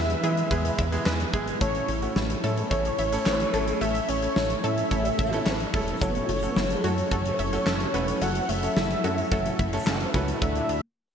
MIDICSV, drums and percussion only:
0, 0, Header, 1, 2, 480
1, 0, Start_track
1, 0, Key_signature, 3, "minor"
1, 0, Tempo, 550459
1, 1405, Time_signature, 4, 2, 24, 8
1, 9434, End_track
2, 0, Start_track
2, 0, Title_t, "Drums"
2, 86, Note_on_c, 9, 42, 55
2, 173, Note_off_c, 9, 42, 0
2, 206, Note_on_c, 9, 42, 76
2, 293, Note_off_c, 9, 42, 0
2, 325, Note_on_c, 9, 42, 51
2, 413, Note_off_c, 9, 42, 0
2, 444, Note_on_c, 9, 36, 94
2, 446, Note_on_c, 9, 42, 82
2, 531, Note_off_c, 9, 36, 0
2, 533, Note_off_c, 9, 42, 0
2, 567, Note_on_c, 9, 42, 56
2, 654, Note_off_c, 9, 42, 0
2, 684, Note_on_c, 9, 42, 75
2, 686, Note_on_c, 9, 36, 94
2, 771, Note_off_c, 9, 42, 0
2, 773, Note_off_c, 9, 36, 0
2, 806, Note_on_c, 9, 42, 62
2, 893, Note_off_c, 9, 42, 0
2, 925, Note_on_c, 9, 38, 111
2, 925, Note_on_c, 9, 39, 92
2, 1012, Note_off_c, 9, 38, 0
2, 1012, Note_off_c, 9, 39, 0
2, 1046, Note_on_c, 9, 42, 49
2, 1134, Note_off_c, 9, 42, 0
2, 1164, Note_on_c, 9, 36, 104
2, 1165, Note_on_c, 9, 42, 75
2, 1252, Note_off_c, 9, 36, 0
2, 1252, Note_off_c, 9, 42, 0
2, 1287, Note_on_c, 9, 42, 58
2, 1374, Note_off_c, 9, 42, 0
2, 1405, Note_on_c, 9, 36, 116
2, 1405, Note_on_c, 9, 42, 77
2, 1492, Note_off_c, 9, 36, 0
2, 1492, Note_off_c, 9, 42, 0
2, 1524, Note_on_c, 9, 42, 50
2, 1611, Note_off_c, 9, 42, 0
2, 1643, Note_on_c, 9, 42, 76
2, 1731, Note_off_c, 9, 42, 0
2, 1765, Note_on_c, 9, 42, 47
2, 1852, Note_off_c, 9, 42, 0
2, 1884, Note_on_c, 9, 38, 107
2, 1971, Note_off_c, 9, 38, 0
2, 2006, Note_on_c, 9, 42, 55
2, 2093, Note_off_c, 9, 42, 0
2, 2125, Note_on_c, 9, 42, 73
2, 2213, Note_off_c, 9, 42, 0
2, 2245, Note_on_c, 9, 42, 51
2, 2332, Note_off_c, 9, 42, 0
2, 2364, Note_on_c, 9, 36, 94
2, 2366, Note_on_c, 9, 42, 84
2, 2451, Note_off_c, 9, 36, 0
2, 2453, Note_off_c, 9, 42, 0
2, 2486, Note_on_c, 9, 42, 58
2, 2573, Note_off_c, 9, 42, 0
2, 2603, Note_on_c, 9, 42, 74
2, 2691, Note_off_c, 9, 42, 0
2, 2725, Note_on_c, 9, 42, 63
2, 2812, Note_off_c, 9, 42, 0
2, 2844, Note_on_c, 9, 38, 112
2, 2844, Note_on_c, 9, 39, 90
2, 2931, Note_off_c, 9, 38, 0
2, 2931, Note_off_c, 9, 39, 0
2, 2965, Note_on_c, 9, 42, 49
2, 3053, Note_off_c, 9, 42, 0
2, 3084, Note_on_c, 9, 42, 74
2, 3171, Note_off_c, 9, 42, 0
2, 3205, Note_on_c, 9, 42, 57
2, 3293, Note_off_c, 9, 42, 0
2, 3324, Note_on_c, 9, 42, 81
2, 3411, Note_off_c, 9, 42, 0
2, 3443, Note_on_c, 9, 42, 50
2, 3531, Note_off_c, 9, 42, 0
2, 3563, Note_on_c, 9, 42, 77
2, 3650, Note_off_c, 9, 42, 0
2, 3684, Note_on_c, 9, 42, 45
2, 3771, Note_off_c, 9, 42, 0
2, 3804, Note_on_c, 9, 38, 105
2, 3891, Note_off_c, 9, 38, 0
2, 3925, Note_on_c, 9, 42, 55
2, 4012, Note_off_c, 9, 42, 0
2, 4045, Note_on_c, 9, 42, 75
2, 4132, Note_off_c, 9, 42, 0
2, 4165, Note_on_c, 9, 42, 50
2, 4252, Note_off_c, 9, 42, 0
2, 4284, Note_on_c, 9, 36, 87
2, 4285, Note_on_c, 9, 42, 83
2, 4371, Note_off_c, 9, 36, 0
2, 4373, Note_off_c, 9, 42, 0
2, 4406, Note_on_c, 9, 42, 56
2, 4493, Note_off_c, 9, 42, 0
2, 4523, Note_on_c, 9, 42, 74
2, 4525, Note_on_c, 9, 36, 93
2, 4611, Note_off_c, 9, 42, 0
2, 4612, Note_off_c, 9, 36, 0
2, 4645, Note_on_c, 9, 42, 62
2, 4732, Note_off_c, 9, 42, 0
2, 4764, Note_on_c, 9, 38, 114
2, 4764, Note_on_c, 9, 39, 92
2, 4851, Note_off_c, 9, 38, 0
2, 4851, Note_off_c, 9, 39, 0
2, 4885, Note_on_c, 9, 42, 47
2, 4972, Note_off_c, 9, 42, 0
2, 5004, Note_on_c, 9, 36, 104
2, 5004, Note_on_c, 9, 46, 73
2, 5091, Note_off_c, 9, 36, 0
2, 5091, Note_off_c, 9, 46, 0
2, 5126, Note_on_c, 9, 42, 60
2, 5213, Note_off_c, 9, 42, 0
2, 5245, Note_on_c, 9, 36, 109
2, 5245, Note_on_c, 9, 42, 80
2, 5332, Note_off_c, 9, 36, 0
2, 5332, Note_off_c, 9, 42, 0
2, 5364, Note_on_c, 9, 42, 50
2, 5451, Note_off_c, 9, 42, 0
2, 5484, Note_on_c, 9, 42, 76
2, 5571, Note_off_c, 9, 42, 0
2, 5605, Note_on_c, 9, 42, 47
2, 5692, Note_off_c, 9, 42, 0
2, 5724, Note_on_c, 9, 38, 107
2, 5811, Note_off_c, 9, 38, 0
2, 5846, Note_on_c, 9, 42, 53
2, 5933, Note_off_c, 9, 42, 0
2, 5966, Note_on_c, 9, 42, 74
2, 6053, Note_off_c, 9, 42, 0
2, 6085, Note_on_c, 9, 42, 51
2, 6172, Note_off_c, 9, 42, 0
2, 6204, Note_on_c, 9, 36, 91
2, 6206, Note_on_c, 9, 42, 80
2, 6291, Note_off_c, 9, 36, 0
2, 6293, Note_off_c, 9, 42, 0
2, 6326, Note_on_c, 9, 42, 58
2, 6413, Note_off_c, 9, 42, 0
2, 6443, Note_on_c, 9, 42, 76
2, 6531, Note_off_c, 9, 42, 0
2, 6565, Note_on_c, 9, 42, 61
2, 6652, Note_off_c, 9, 42, 0
2, 6684, Note_on_c, 9, 38, 112
2, 6684, Note_on_c, 9, 39, 92
2, 6772, Note_off_c, 9, 38, 0
2, 6772, Note_off_c, 9, 39, 0
2, 6805, Note_on_c, 9, 42, 47
2, 6892, Note_off_c, 9, 42, 0
2, 6924, Note_on_c, 9, 42, 77
2, 7011, Note_off_c, 9, 42, 0
2, 7046, Note_on_c, 9, 42, 57
2, 7133, Note_off_c, 9, 42, 0
2, 7164, Note_on_c, 9, 42, 76
2, 7252, Note_off_c, 9, 42, 0
2, 7283, Note_on_c, 9, 42, 50
2, 7370, Note_off_c, 9, 42, 0
2, 7403, Note_on_c, 9, 42, 76
2, 7490, Note_off_c, 9, 42, 0
2, 7524, Note_on_c, 9, 42, 46
2, 7612, Note_off_c, 9, 42, 0
2, 7644, Note_on_c, 9, 38, 109
2, 7731, Note_off_c, 9, 38, 0
2, 7766, Note_on_c, 9, 42, 56
2, 7853, Note_off_c, 9, 42, 0
2, 7885, Note_on_c, 9, 42, 75
2, 7972, Note_off_c, 9, 42, 0
2, 8005, Note_on_c, 9, 42, 50
2, 8092, Note_off_c, 9, 42, 0
2, 8124, Note_on_c, 9, 36, 90
2, 8125, Note_on_c, 9, 42, 81
2, 8211, Note_off_c, 9, 36, 0
2, 8213, Note_off_c, 9, 42, 0
2, 8246, Note_on_c, 9, 42, 54
2, 8333, Note_off_c, 9, 42, 0
2, 8363, Note_on_c, 9, 42, 75
2, 8365, Note_on_c, 9, 36, 91
2, 8451, Note_off_c, 9, 42, 0
2, 8452, Note_off_c, 9, 36, 0
2, 8485, Note_on_c, 9, 42, 61
2, 8572, Note_off_c, 9, 42, 0
2, 8604, Note_on_c, 9, 38, 111
2, 8604, Note_on_c, 9, 39, 88
2, 8691, Note_off_c, 9, 38, 0
2, 8691, Note_off_c, 9, 39, 0
2, 8725, Note_on_c, 9, 42, 47
2, 8813, Note_off_c, 9, 42, 0
2, 8844, Note_on_c, 9, 36, 105
2, 8844, Note_on_c, 9, 42, 77
2, 8931, Note_off_c, 9, 36, 0
2, 8931, Note_off_c, 9, 42, 0
2, 8966, Note_on_c, 9, 42, 58
2, 9053, Note_off_c, 9, 42, 0
2, 9084, Note_on_c, 9, 42, 82
2, 9085, Note_on_c, 9, 36, 115
2, 9172, Note_off_c, 9, 36, 0
2, 9172, Note_off_c, 9, 42, 0
2, 9204, Note_on_c, 9, 42, 49
2, 9291, Note_off_c, 9, 42, 0
2, 9324, Note_on_c, 9, 42, 75
2, 9411, Note_off_c, 9, 42, 0
2, 9434, End_track
0, 0, End_of_file